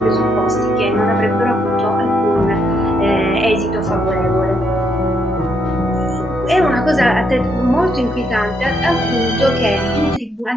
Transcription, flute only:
0.00 0.17 F#5 soft
0.19 0.55 F#5 soft
0.57 0.94 F#5 soft
0.94 1.30 G5 soft
1.31 1.65 G5 soft
1.66 2.01 G5 soft
2.03 2.37 G5 soft
2.37 3.56 A5 soft
3.87 4.61 F#5 soft
4.62 5.38 F#5 soft
5.40 8.23 F#5 soft

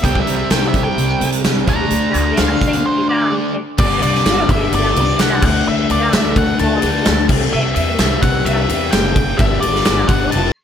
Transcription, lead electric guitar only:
0.04 0.19 G5 medium
0.21 0.35 E5 medium
0.36 0.51 E5 medium
0.52 0.67 G5 medium
0.68 0.83 E5 medium
0.83 1.28 G5 medium
1.69 2.37 A#5 medium
2.39 2.61 F5 medium
2.62 2.85 F5 medium
2.86 3.08 C5 medium
3.09 3.32 D5 medium
3.79 4.01 D5 medium
4.03 4.51 D5 medium
4.52 4.74 E5 medium
4.75 5.22 D5 medium
5.21 5.44 F#5 medium
5.45 5.66 F#5 medium
5.68 5.91 E5 loud
5.91 6.13 D5 medium
6.14 6.37 E5 loud
6.38 6.59 F#5 loud
6.60 7.26 A5 loud
7.53 7.74 E5 medium
7.75 8.19 E5 loud
8.22 8.46 F#5 medium
8.45 8.94 E5 medium
8.91 9.40 G5 medium
9.38 9.60 E5 loud
9.61 10.10 D5 medium
10.08 10.30 F#5 loud
10.31 10.52 A5 loud

